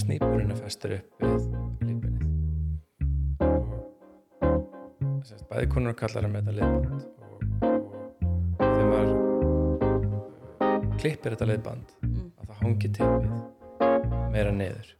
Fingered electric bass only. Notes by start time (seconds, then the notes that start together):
Already playing: G#2
0.21 A#1
0.43 A#2
1.22 A#1
1.81 A#2
2.02 A#1
2.21 D#2
3.01 C#2
3.41 D#2
3.62 A#1
4.43 D#2
5.01 C#3
5.41 muted fingered electric bass stroke
5.62 C#2
6.03 muted fingered electric bass stroke
6.21 G#2
6.61 C#2
6.83 C#3
7.41 G#1
8.22 F2
8.61 G#1
9.42 D#2
9.81 G#1
10.03 G#2
10.83 G#1
11.41 A#2
11.82 muted fingered electric bass stroke
12.03 A#1
12.43 muted fingered electric bass stroke
12.62 G#2
13.02 A#1
13.23 A#2
14.03 A#1